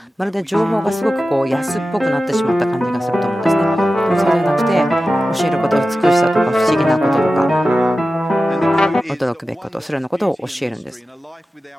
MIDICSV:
0, 0, Header, 1, 3, 480
1, 0, Start_track
1, 0, Key_signature, 0, "major"
1, 0, Tempo, 323450
1, 551, Time_signature, 4, 2, 24, 8
1, 13378, End_track
2, 0, Start_track
2, 0, Title_t, "Grand piano"
2, 0, Program_c, 0, 0
2, 803, Note_on_c, 0, 52, 75
2, 805, Note_on_c, 0, 64, 71
2, 1192, Note_off_c, 0, 52, 0
2, 1193, Note_off_c, 0, 64, 0
2, 1284, Note_on_c, 0, 55, 61
2, 1287, Note_on_c, 0, 67, 58
2, 1476, Note_off_c, 0, 55, 0
2, 1478, Note_off_c, 0, 67, 0
2, 1523, Note_on_c, 0, 60, 62
2, 1528, Note_on_c, 0, 72, 58
2, 1716, Note_off_c, 0, 60, 0
2, 1719, Note_off_c, 0, 72, 0
2, 1756, Note_on_c, 0, 64, 59
2, 1759, Note_on_c, 0, 76, 58
2, 2149, Note_off_c, 0, 64, 0
2, 2150, Note_off_c, 0, 76, 0
2, 2247, Note_on_c, 0, 60, 63
2, 2253, Note_on_c, 0, 72, 57
2, 2438, Note_off_c, 0, 60, 0
2, 2442, Note_off_c, 0, 72, 0
2, 2487, Note_on_c, 0, 53, 61
2, 2488, Note_on_c, 0, 65, 62
2, 2876, Note_off_c, 0, 53, 0
2, 2876, Note_off_c, 0, 65, 0
2, 2970, Note_on_c, 0, 60, 66
2, 2972, Note_on_c, 0, 72, 72
2, 3358, Note_off_c, 0, 60, 0
2, 3359, Note_off_c, 0, 72, 0
2, 3449, Note_on_c, 0, 57, 64
2, 3449, Note_on_c, 0, 69, 63
2, 3640, Note_off_c, 0, 57, 0
2, 3640, Note_off_c, 0, 69, 0
2, 3685, Note_on_c, 0, 53, 68
2, 3688, Note_on_c, 0, 65, 67
2, 4075, Note_off_c, 0, 53, 0
2, 4077, Note_off_c, 0, 65, 0
2, 4166, Note_on_c, 0, 59, 60
2, 4169, Note_on_c, 0, 71, 57
2, 4358, Note_off_c, 0, 59, 0
2, 4360, Note_off_c, 0, 71, 0
2, 4648, Note_on_c, 0, 55, 62
2, 4655, Note_on_c, 0, 67, 67
2, 4658, Note_on_c, 0, 71, 65
2, 5037, Note_off_c, 0, 55, 0
2, 5040, Note_off_c, 0, 67, 0
2, 5042, Note_off_c, 0, 71, 0
2, 5124, Note_on_c, 0, 52, 81
2, 5127, Note_on_c, 0, 64, 69
2, 5133, Note_on_c, 0, 76, 79
2, 5514, Note_off_c, 0, 52, 0
2, 5516, Note_off_c, 0, 64, 0
2, 5519, Note_off_c, 0, 76, 0
2, 5606, Note_on_c, 0, 55, 66
2, 5611, Note_on_c, 0, 67, 65
2, 5615, Note_on_c, 0, 71, 66
2, 5995, Note_off_c, 0, 55, 0
2, 5998, Note_off_c, 0, 67, 0
2, 6000, Note_off_c, 0, 71, 0
2, 6083, Note_on_c, 0, 53, 74
2, 6088, Note_on_c, 0, 65, 68
2, 6093, Note_on_c, 0, 77, 63
2, 6276, Note_off_c, 0, 53, 0
2, 6279, Note_off_c, 0, 65, 0
2, 6282, Note_off_c, 0, 77, 0
2, 6319, Note_on_c, 0, 53, 69
2, 6323, Note_on_c, 0, 65, 69
2, 6329, Note_on_c, 0, 77, 69
2, 6710, Note_off_c, 0, 53, 0
2, 6713, Note_off_c, 0, 65, 0
2, 6716, Note_off_c, 0, 77, 0
2, 6799, Note_on_c, 0, 58, 71
2, 6804, Note_on_c, 0, 70, 65
2, 6808, Note_on_c, 0, 74, 73
2, 7190, Note_off_c, 0, 58, 0
2, 7193, Note_off_c, 0, 70, 0
2, 7196, Note_off_c, 0, 74, 0
2, 7275, Note_on_c, 0, 52, 77
2, 7276, Note_on_c, 0, 64, 75
2, 7281, Note_on_c, 0, 76, 75
2, 7471, Note_off_c, 0, 52, 0
2, 7472, Note_off_c, 0, 64, 0
2, 7475, Note_off_c, 0, 76, 0
2, 7517, Note_on_c, 0, 55, 66
2, 7523, Note_on_c, 0, 67, 64
2, 7526, Note_on_c, 0, 70, 64
2, 7909, Note_off_c, 0, 55, 0
2, 7912, Note_off_c, 0, 67, 0
2, 7914, Note_off_c, 0, 70, 0
2, 7996, Note_on_c, 0, 53, 66
2, 8002, Note_on_c, 0, 65, 72
2, 8006, Note_on_c, 0, 77, 67
2, 8388, Note_off_c, 0, 53, 0
2, 8392, Note_off_c, 0, 65, 0
2, 8394, Note_off_c, 0, 77, 0
2, 8476, Note_on_c, 0, 57, 68
2, 8484, Note_on_c, 0, 69, 70
2, 8487, Note_on_c, 0, 72, 64
2, 8867, Note_off_c, 0, 57, 0
2, 8872, Note_off_c, 0, 69, 0
2, 8874, Note_off_c, 0, 72, 0
2, 8948, Note_on_c, 0, 53, 80
2, 8955, Note_on_c, 0, 65, 76
2, 8956, Note_on_c, 0, 77, 83
2, 9343, Note_off_c, 0, 53, 0
2, 9347, Note_off_c, 0, 65, 0
2, 9347, Note_off_c, 0, 77, 0
2, 9423, Note_on_c, 0, 57, 63
2, 9425, Note_on_c, 0, 69, 66
2, 9433, Note_on_c, 0, 72, 67
2, 9819, Note_off_c, 0, 57, 0
2, 9821, Note_off_c, 0, 69, 0
2, 9826, Note_off_c, 0, 72, 0
2, 9909, Note_on_c, 0, 51, 68
2, 9912, Note_on_c, 0, 63, 74
2, 9914, Note_on_c, 0, 75, 73
2, 10106, Note_off_c, 0, 51, 0
2, 10108, Note_off_c, 0, 63, 0
2, 10109, Note_off_c, 0, 75, 0
2, 10153, Note_on_c, 0, 51, 70
2, 10157, Note_on_c, 0, 63, 73
2, 10161, Note_on_c, 0, 75, 67
2, 10545, Note_off_c, 0, 51, 0
2, 10547, Note_off_c, 0, 63, 0
2, 10550, Note_off_c, 0, 75, 0
2, 10627, Note_on_c, 0, 54, 65
2, 10630, Note_on_c, 0, 66, 68
2, 10640, Note_on_c, 0, 69, 67
2, 11021, Note_off_c, 0, 54, 0
2, 11023, Note_off_c, 0, 66, 0
2, 11029, Note_off_c, 0, 69, 0
2, 11109, Note_on_c, 0, 51, 69
2, 11114, Note_on_c, 0, 63, 72
2, 11119, Note_on_c, 0, 75, 79
2, 11306, Note_off_c, 0, 51, 0
2, 11309, Note_off_c, 0, 63, 0
2, 11312, Note_off_c, 0, 75, 0
2, 11348, Note_on_c, 0, 54, 59
2, 11355, Note_on_c, 0, 66, 68
2, 11357, Note_on_c, 0, 69, 60
2, 11742, Note_off_c, 0, 54, 0
2, 11746, Note_off_c, 0, 66, 0
2, 11747, Note_off_c, 0, 69, 0
2, 11835, Note_on_c, 0, 52, 71
2, 11841, Note_on_c, 0, 64, 61
2, 11845, Note_on_c, 0, 76, 66
2, 12225, Note_off_c, 0, 52, 0
2, 12229, Note_off_c, 0, 64, 0
2, 12231, Note_off_c, 0, 76, 0
2, 12313, Note_on_c, 0, 55, 71
2, 12317, Note_on_c, 0, 67, 66
2, 12324, Note_on_c, 0, 71, 62
2, 12704, Note_off_c, 0, 55, 0
2, 12707, Note_off_c, 0, 67, 0
2, 12711, Note_off_c, 0, 71, 0
2, 12782, Note_on_c, 0, 52, 76
2, 12790, Note_on_c, 0, 64, 74
2, 12792, Note_on_c, 0, 76, 74
2, 13178, Note_off_c, 0, 52, 0
2, 13182, Note_off_c, 0, 64, 0
2, 13183, Note_off_c, 0, 76, 0
2, 13272, Note_on_c, 0, 55, 62
2, 13279, Note_on_c, 0, 67, 62
2, 13282, Note_on_c, 0, 71, 62
2, 13378, Note_off_c, 0, 55, 0
2, 13378, Note_off_c, 0, 67, 0
2, 13378, Note_off_c, 0, 71, 0
2, 13378, End_track
3, 0, Start_track
3, 0, Title_t, "Trombone section"
3, 0, Program_c, 1, 61
3, 4411, Note_on_c, 1, 47, 62
3, 4416, Note_on_c, 1, 59, 53
3, 4850, Note_off_c, 1, 47, 0
3, 4853, Note_off_c, 1, 59, 0
3, 5007, Note_on_c, 1, 57, 57
3, 5113, Note_off_c, 1, 57, 0
3, 5127, Note_on_c, 1, 55, 92
3, 5136, Note_on_c, 1, 43, 66
3, 5576, Note_off_c, 1, 55, 0
3, 5584, Note_off_c, 1, 43, 0
3, 5594, Note_on_c, 1, 55, 69
3, 5602, Note_on_c, 1, 43, 54
3, 5817, Note_off_c, 1, 55, 0
3, 5822, Note_off_c, 1, 43, 0
3, 5840, Note_on_c, 1, 57, 82
3, 5855, Note_on_c, 1, 45, 60
3, 6135, Note_off_c, 1, 57, 0
3, 6143, Note_off_c, 1, 45, 0
3, 6163, Note_on_c, 1, 55, 76
3, 6170, Note_on_c, 1, 43, 65
3, 6308, Note_off_c, 1, 55, 0
3, 6312, Note_off_c, 1, 43, 0
3, 6317, Note_on_c, 1, 52, 78
3, 6325, Note_on_c, 1, 64, 62
3, 6425, Note_off_c, 1, 52, 0
3, 6431, Note_off_c, 1, 64, 0
3, 6555, Note_on_c, 1, 50, 79
3, 6571, Note_on_c, 1, 62, 64
3, 7001, Note_off_c, 1, 50, 0
3, 7009, Note_off_c, 1, 62, 0
3, 7042, Note_on_c, 1, 50, 85
3, 7054, Note_on_c, 1, 62, 64
3, 7261, Note_off_c, 1, 50, 0
3, 7268, Note_off_c, 1, 62, 0
3, 7288, Note_on_c, 1, 52, 79
3, 7299, Note_on_c, 1, 64, 69
3, 7393, Note_off_c, 1, 52, 0
3, 7401, Note_off_c, 1, 64, 0
3, 7530, Note_on_c, 1, 48, 75
3, 7538, Note_on_c, 1, 60, 60
3, 7968, Note_off_c, 1, 48, 0
3, 7972, Note_off_c, 1, 60, 0
3, 8238, Note_on_c, 1, 45, 66
3, 8251, Note_on_c, 1, 57, 57
3, 8681, Note_off_c, 1, 45, 0
3, 8688, Note_off_c, 1, 57, 0
3, 8957, Note_on_c, 1, 53, 90
3, 8962, Note_on_c, 1, 65, 72
3, 9400, Note_off_c, 1, 53, 0
3, 9403, Note_off_c, 1, 65, 0
3, 9430, Note_on_c, 1, 53, 73
3, 9436, Note_on_c, 1, 65, 61
3, 9538, Note_off_c, 1, 53, 0
3, 9543, Note_off_c, 1, 65, 0
3, 9680, Note_on_c, 1, 57, 91
3, 9689, Note_on_c, 1, 45, 65
3, 9973, Note_off_c, 1, 57, 0
3, 9978, Note_off_c, 1, 45, 0
3, 10005, Note_on_c, 1, 55, 89
3, 10022, Note_on_c, 1, 43, 66
3, 10158, Note_off_c, 1, 55, 0
3, 10163, Note_on_c, 1, 51, 73
3, 10166, Note_off_c, 1, 43, 0
3, 10170, Note_on_c, 1, 63, 68
3, 10268, Note_off_c, 1, 51, 0
3, 10274, Note_off_c, 1, 63, 0
3, 10392, Note_on_c, 1, 49, 76
3, 10399, Note_on_c, 1, 61, 59
3, 10837, Note_off_c, 1, 49, 0
3, 10841, Note_off_c, 1, 61, 0
3, 10869, Note_on_c, 1, 49, 84
3, 10878, Note_on_c, 1, 61, 65
3, 11092, Note_off_c, 1, 49, 0
3, 11097, Note_off_c, 1, 61, 0
3, 11101, Note_on_c, 1, 51, 92
3, 11113, Note_on_c, 1, 63, 72
3, 11341, Note_on_c, 1, 47, 81
3, 11345, Note_off_c, 1, 51, 0
3, 11349, Note_on_c, 1, 59, 62
3, 11351, Note_off_c, 1, 63, 0
3, 11791, Note_off_c, 1, 47, 0
3, 11795, Note_off_c, 1, 59, 0
3, 12063, Note_on_c, 1, 52, 80
3, 12072, Note_on_c, 1, 64, 70
3, 12735, Note_off_c, 1, 52, 0
3, 12739, Note_off_c, 1, 64, 0
3, 12788, Note_on_c, 1, 55, 91
3, 12793, Note_on_c, 1, 43, 72
3, 13006, Note_off_c, 1, 55, 0
3, 13016, Note_off_c, 1, 43, 0
3, 13024, Note_on_c, 1, 55, 98
3, 13034, Note_on_c, 1, 43, 76
3, 13133, Note_off_c, 1, 55, 0
3, 13140, Note_off_c, 1, 43, 0
3, 13264, Note_on_c, 1, 47, 72
3, 13264, Note_on_c, 1, 59, 84
3, 13378, Note_off_c, 1, 47, 0
3, 13378, Note_off_c, 1, 59, 0
3, 13378, End_track
0, 0, End_of_file